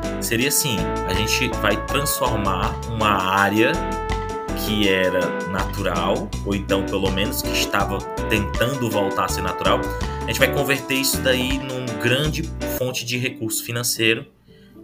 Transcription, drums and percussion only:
0.03 closed hi-hat, low bongo
0.24 closed hi-hat
0.41 closed hi-hat
0.61 closed hi-hat
0.78 closed hi-hat
0.96 closed hi-hat
1.14 kick, cross-stick, closed hi-hat
1.34 closed hi-hat
1.53 closed hi-hat
1.71 closed hi-hat, high bongo
1.88 closed hi-hat
2.09 closed hi-hat
2.26 closed hi-hat, high bongo
2.45 closed hi-hat
2.63 kick, cross-stick, closed hi-hat
2.83 closed hi-hat
2.99 closed hi-hat, low bongo
3.20 closed hi-hat
3.37 closed hi-hat
3.56 closed hi-hat
3.74 closed hi-hat
3.92 closed hi-hat
4.10 kick, cross-stick, closed hi-hat
4.29 closed hi-hat, high bongo
4.48 closed hi-hat, high bongo, low bongo
4.66 closed hi-hat, high bongo
4.83 closed hi-hat
5.04 closed hi-hat
5.21 closed hi-hat, high bongo
5.40 closed hi-hat
5.59 kick, cross-stick, closed hi-hat
5.77 closed hi-hat
5.95 closed hi-hat, low bongo
6.15 closed hi-hat
6.33 closed hi-hat
6.52 closed hi-hat
6.69 closed hi-hat
6.88 closed hi-hat
7.05 kick, cross-stick, closed hi-hat
7.25 closed hi-hat, high bongo
7.44 closed hi-hat
7.62 closed hi-hat, high bongo
7.80 closed hi-hat
8.00 closed hi-hat
8.17 closed hi-hat, high bongo
8.36 closed hi-hat
8.54 kick, cross-stick, closed hi-hat
8.74 closed hi-hat
8.90 closed hi-hat, low bongo
9.11 closed hi-hat
9.28 closed hi-hat
9.47 closed hi-hat
9.65 closed hi-hat
9.83 closed hi-hat
10.01 kick, cross-stick, closed hi-hat
10.21 closed hi-hat, high bongo
10.40 closed hi-hat
10.57 closed hi-hat, high bongo
10.75 closed hi-hat
10.95 closed hi-hat
11.13 closed hi-hat, high bongo
11.32 closed hi-hat
11.50 kick, cross-stick, closed hi-hat
11.69 closed hi-hat
11.87 closed hi-hat, low bongo
12.07 closed hi-hat
12.24 closed hi-hat
12.43 closed hi-hat
12.61 closed hi-hat

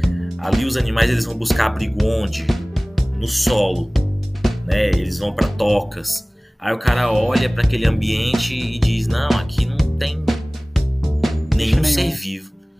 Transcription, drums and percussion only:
0.03 kick, closed hi-hat
0.31 closed hi-hat
0.43 snare
0.53 kick, snare, closed hi-hat
0.79 kick, closed hi-hat
1.02 kick, closed hi-hat
1.30 closed hi-hat
1.50 kick, snare, closed hi-hat
1.79 closed hi-hat
2.00 kick, closed hi-hat
2.27 closed hi-hat
2.39 snare
2.49 kick, snare, closed hi-hat
2.76 kick, snare, closed hi-hat
2.98 kick, closed hi-hat
3.26 closed hi-hat
3.47 kick, snare, closed hi-hat
3.75 closed hi-hat
3.96 kick, closed hi-hat
4.23 closed hi-hat
4.34 snare
4.44 kick, snare, closed hi-hat
4.71 kick, closed hi-hat
4.93 kick, closed hi-hat
5.20 closed hi-hat
5.41 kick, snare, closed hi-hat
5.69 closed hi-hat
6.87 kick, crash
7.15 closed hi-hat
7.35 snare, closed hi-hat
7.64 kick, closed hi-hat
7.84 kick, closed hi-hat
8.12 closed hi-hat
8.33 snare, closed hi-hat
8.60 snare, closed hi-hat
8.82 kick, closed hi-hat
9.10 closed hi-hat
9.30 snare, closed hi-hat
9.58 kick, closed hi-hat
9.79 kick, closed hi-hat
10.07 closed hi-hat
10.28 snare, closed hi-hat
10.54 snare, closed hi-hat
10.76 kick, closed hi-hat
11.04 closed hi-hat
11.24 snare, closed hi-hat
11.52 kick, closed hi-hat
11.73 kick, closed hi-hat
12.00 closed hi-hat

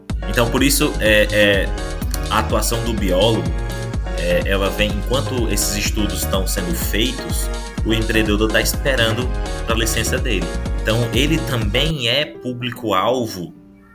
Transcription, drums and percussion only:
0.10 kick, closed hi-hat
0.34 open hi-hat
0.46 closed hi-hat
0.58 kick, closed hi-hat
0.70 closed hi-hat
0.82 open hi-hat
0.94 closed hi-hat
1.06 kick, closed hi-hat
1.18 closed hi-hat
1.30 open hi-hat
1.42 closed hi-hat
1.54 kick, closed hi-hat
1.66 closed hi-hat
1.78 open hi-hat
1.90 closed hi-hat
2.02 kick, closed hi-hat
2.14 closed hi-hat
2.26 open hi-hat
2.38 closed hi-hat
2.50 kick, closed hi-hat
2.62 closed hi-hat
2.74 open hi-hat
2.86 closed hi-hat
2.98 kick, closed hi-hat
3.10 closed hi-hat
3.22 open hi-hat
3.34 closed hi-hat
3.46 kick, closed hi-hat
3.58 closed hi-hat
3.70 open hi-hat
3.82 closed hi-hat
3.94 kick, closed hi-hat
4.18 open hi-hat
4.30 closed hi-hat
4.42 kick, closed hi-hat
4.54 closed hi-hat
4.66 open hi-hat
4.78 closed hi-hat
4.90 kick, closed hi-hat
5.02 closed hi-hat
5.14 open hi-hat
5.26 closed hi-hat
5.38 kick, closed hi-hat
5.50 closed hi-hat
5.62 open hi-hat
5.74 closed hi-hat
5.86 kick, closed hi-hat
5.98 closed hi-hat
6.10 open hi-hat
6.22 closed hi-hat
6.34 kick, closed hi-hat
6.46 closed hi-hat
6.58 open hi-hat
6.70 closed hi-hat
6.82 kick, closed hi-hat
6.94 closed hi-hat
7.06 open hi-hat
7.18 closed hi-hat
7.30 kick, closed hi-hat
7.42 closed hi-hat
7.54 open hi-hat
7.66 closed hi-hat
7.78 kick, closed hi-hat
8.02 open hi-hat
8.14 closed hi-hat
8.26 kick, closed hi-hat
8.38 closed hi-hat
8.50 open hi-hat
8.62 closed hi-hat
8.74 kick, closed hi-hat
8.86 closed hi-hat
8.98 open hi-hat
9.10 closed hi-hat
9.22 kick, closed hi-hat
9.34 closed hi-hat
9.46 open hi-hat
9.58 closed hi-hat
9.70 kick, closed hi-hat
9.82 closed hi-hat
9.94 open hi-hat
10.06 closed hi-hat
10.18 kick, closed hi-hat
10.30 closed hi-hat
10.42 open hi-hat
10.54 closed hi-hat
10.66 kick, closed hi-hat
10.78 closed hi-hat
10.90 open hi-hat
11.02 closed hi-hat
11.14 kick, closed hi-hat
11.27 closed hi-hat
11.38 open hi-hat
11.50 closed hi-hat
11.62 kick, closed hi-hat
11.86 open hi-hat

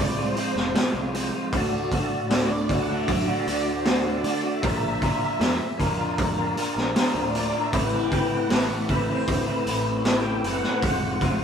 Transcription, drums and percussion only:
0.37 open hi-hat
0.56 snare
0.75 snare, open hi-hat
1.14 open hi-hat
1.53 kick, open hi-hat
1.92 kick, open hi-hat
2.30 snare, open hi-hat
2.69 kick, open hi-hat
3.08 kick, open hi-hat
3.47 open hi-hat
3.85 snare, open hi-hat
4.24 open hi-hat
4.63 kick, open hi-hat
5.02 kick, open hi-hat
5.41 snare, open hi-hat
5.80 kick, open hi-hat
6.18 kick, open hi-hat
6.57 open hi-hat
6.77 snare
6.96 snare, open hi-hat
7.35 open hi-hat
7.73 kick, open hi-hat
8.12 kick, open hi-hat
8.50 snare, open hi-hat
8.89 kick, open hi-hat
9.28 kick, open hi-hat
9.67 open hi-hat
10.05 snare, open hi-hat
10.44 open hi-hat
10.63 snare
10.82 kick, open hi-hat
11.21 kick, open hi-hat

